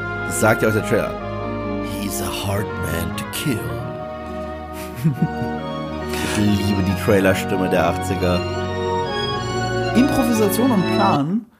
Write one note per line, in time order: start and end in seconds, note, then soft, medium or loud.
0.00 2.44 G#1 medium
0.00 1.20 G#2 medium
0.00 0.15 G#3 medium
0.00 0.15 F4 medium
0.00 0.78 F4 medium
0.00 0.78 G#4 soft
0.00 0.15 F5 soft
0.00 0.75 F5 medium
0.16 0.37 B3 medium
0.16 0.57 B3 soft
0.16 0.37 G#4 soft
0.16 0.38 G#5 soft
0.37 0.58 G#3 soft
0.37 0.59 F4 soft
0.37 0.99 F4 soft
0.37 0.59 F5 soft
0.57 0.79 B3 soft
0.57 1.23 B3 soft
0.57 0.80 G#4 soft
0.57 0.80 G#5 soft
0.78 0.98 G#3 soft
0.78 0.99 F4 soft
0.78 2.50 G#4 soft
0.78 1.20 G#4 medium
0.78 1.20 D#5 medium
0.78 0.99 F5 soft
0.99 1.21 B3 soft
0.99 1.62 F4 soft
0.99 1.21 G#4 medium
0.99 1.21 G#5 soft
1.19 2.50 G#2 medium
1.19 1.40 G#3 medium
1.19 1.41 F4 medium
1.19 1.63 F4 medium
1.19 2.45 D5 medium
1.19 1.41 G#5 soft
1.41 1.63 A#3 soft
1.41 1.83 A#3 medium
1.41 1.64 D4 soft
1.41 1.64 A#5 soft
1.62 1.84 G#3 soft
1.62 2.05 D4 medium
1.62 2.25 F4 soft
1.62 1.85 F4 soft
1.62 1.85 G#5 soft
1.84 2.06 A#3 medium
1.84 2.92 A#3 soft
1.84 2.06 D4 soft
1.84 2.06 A#5 soft
2.05 2.25 G#3 soft
2.05 2.47 F4 medium
2.05 2.26 F4 soft
2.05 2.68 A#4 soft
2.05 2.26 G#5 soft
2.26 2.48 A#3 soft
2.26 2.48 D4 soft
2.26 2.50 F4 soft
2.26 2.48 A#5 soft
2.47 2.91 F#1 medium
2.47 2.93 F#2 medium
2.47 2.68 F#3 soft
2.47 2.68 D#4 soft
2.47 2.90 A#4 medium
2.47 2.68 F#5 soft
2.69 2.91 A#3 soft
2.69 2.93 D#4 soft
2.69 3.13 F4 medium
2.69 2.91 F#4 soft
2.69 2.93 A#4 soft
2.69 2.91 A#5 soft
2.90 3.35 G#1 soft
2.90 3.37 G#2 soft
2.90 3.11 G#3 soft
2.90 3.12 F4 soft
2.90 3.34 G#4 soft
2.90 3.12 F5 soft
3.12 3.35 B3 soft
3.12 3.82 F4 soft
3.12 3.56 G#4 soft
3.12 3.35 G#4 soft
3.12 3.26 C#5 medium
3.12 3.35 G#5 soft
3.24 3.36 B4 soft
3.34 3.79 A#1 medium
3.34 3.82 A#2 soft
3.34 3.56 G#3 soft
3.34 3.56 D4 soft
3.34 3.80 F4 soft
3.34 3.71 A#4 medium
3.34 3.56 A#5 soft
3.57 3.80 A#3 soft
3.57 3.82 D4 soft
3.57 3.80 F4 soft
3.57 3.82 G#4 soft
3.57 3.80 G#5 soft
3.70 3.79 D5 medium
3.79 4.94 D#2 soft
3.79 5.14 D#3 soft
3.79 4.01 F#3 soft
3.79 4.01 D#4 soft
3.79 4.93 F#4 medium
3.79 4.00 D#5 soft
3.79 4.90 D#5 medium
4.02 4.25 A#3 soft
4.02 4.46 D#4 soft
4.02 4.26 F#4 soft
4.02 4.25 F#5 soft
4.24 4.48 F#3 soft
4.24 4.47 D#4 soft
4.24 4.92 F#4 soft
4.24 4.47 D#5 soft
4.47 4.70 A#3 soft
4.47 5.26 D#4 soft
4.47 4.70 F#4 soft
4.47 4.70 F#5 soft
4.70 4.91 F#3 soft
4.70 4.91 D#4 soft
4.70 5.47 A#4 soft
4.70 4.91 D#5 soft
4.92 5.15 A#3 soft
4.92 5.13 F#4 soft
4.92 5.37 F#4 soft
4.92 5.15 F#5 soft
5.14 6.42 D#2 medium
5.14 6.48 D#3 medium
5.14 7.73 F#3 medium
5.14 5.56 A#3 medium
5.14 7.73 D#4 medium
5.14 7.72 F#4 medium
5.14 7.72 A#4 medium
5.14 5.56 A#4 medium
5.14 5.60 F#5 medium
5.14 5.56 A#5 medium
5.27 6.67 D#4 soft
5.38 6.24 F#4 medium
5.48 6.13 A#4 soft
5.59 5.91 C#4 medium
5.59 5.92 C#5 medium
5.59 6.01 D#5 medium
5.59 6.02 D#5 soft
5.59 5.91 C#6 medium
5.70 5.90 F#5 soft
5.81 9.71 A#5 medium
5.91 6.02 D#4 soft
5.91 6.02 D#5 medium
5.91 7.10 F#5 soft
5.91 6.03 D#6 medium
6.01 6.45 F#4 medium
6.01 7.00 D#5 soft
6.01 6.46 F#5 medium
6.01 6.91 A#5 medium
6.01 6.45 F#6 medium
6.14 6.89 A#4 soft
6.25 6.78 F#4 soft
6.36 6.56 A#3 soft
6.45 9.03 F#1 medium
6.45 7.75 F#2 medium
6.45 9.03 F#2 medium
6.45 6.78 F4 medium
6.45 6.79 F5 medium
6.45 6.79 F6 medium
6.57 7.97 A#3 soft
6.68 7.54 D#4 medium
6.78 7.21 D#4 medium
6.78 7.44 F#4 soft
6.78 7.23 D#5 medium
6.78 7.22 D#6 medium
6.90 7.32 A#4 medium
6.90 7.32 G#5 medium
7.01 7.21 D#5 soft
7.12 8.41 F#5 soft
7.21 7.33 C#4 medium
7.21 7.33 C#5 medium
7.21 7.78 D#5 soft
7.21 7.33 C#6 medium
7.32 7.75 A#3 medium
7.32 7.76 A#4 medium
7.32 8.29 A#4 medium
7.32 8.18 F#5 medium
7.32 7.76 A#5 medium
7.45 8.08 F#4 soft
7.55 7.79 D#4 soft
7.66 7.86 F#3 soft
7.75 9.09 F#2 medium
7.75 10.32 F#3 medium
7.75 8.20 C#4 medium
7.75 10.32 F#4 medium
7.75 9.03 A#4 medium
7.75 8.20 C#5 medium
7.75 8.18 C#6 medium
7.87 8.85 F#3 medium
7.98 8.19 A#3 medium
8.09 8.63 F#4 soft
8.19 8.74 A#3 soft
8.19 8.53 F4 medium
8.19 9.09 D#5 medium
8.19 8.52 F5 medium
8.19 8.52 F6 medium
8.31 8.52 A#4 medium
8.42 9.70 F#5 medium
8.52 8.57 F#4 medium
8.52 10.38 A#4 medium
8.52 8.64 F#5 medium
8.52 8.64 F#6 medium
8.63 9.38 F#4 medium
8.63 9.06 A#4 medium
8.63 9.07 A#5 medium
8.63 9.07 A#6 medium
8.75 10.24 A#3 medium
8.86 9.17 F#3 medium
8.97 9.09 C#3 soft
9.06 10.33 A#1 medium
9.06 10.34 A#2 medium
9.06 10.38 A#2 medium
9.06 9.39 G#4 medium
9.06 9.50 C#5 medium
9.06 11.16 C#5 medium
9.06 9.39 G#5 medium
9.06 9.39 G#6 loud
9.18 10.13 F#3 medium
9.28 9.48 C#4 medium
9.39 9.82 F#4 medium
9.39 9.91 F#4 medium
9.39 9.83 F#5 medium
9.39 9.82 F#6 loud
9.50 10.02 C#4 medium
9.50 10.34 F#5 medium
9.60 9.81 C#5 medium
9.71 10.99 F#5 medium
9.82 9.93 F4 medium
9.82 10.89 C#5 medium
9.82 9.93 F5 medium
9.82 9.88 F6 medium
9.92 10.35 D#4 medium
9.92 10.67 F#4 medium
9.92 10.36 D#5 medium
9.92 10.36 D#6 medium
10.03 10.56 C#4 medium
10.15 10.45 F#3 medium
10.25 10.38 A#3 soft
10.35 11.16 A1 medium
10.35 11.16 A2 medium
10.35 11.16 F#3 medium
10.35 10.79 C#4 medium
10.35 11.16 F#4 medium
10.35 10.79 C#5 medium
10.35 11.16 A5 medium
10.35 10.79 C#6 medium
10.47 11.16 F#3 medium
10.58 10.78 C#4 medium
10.68 11.16 F#4 medium
10.79 11.16 C#4 medium
10.79 11.11 E4 medium
10.79 11.11 E5 loud
10.79 11.11 E6 medium
10.90 11.10 C#5 medium
11.00 11.16 F#5 medium
11.11 11.16 F#4 medium
11.11 11.16 C#5 medium
11.11 11.16 F#5 medium
11.11 11.16 F#6 medium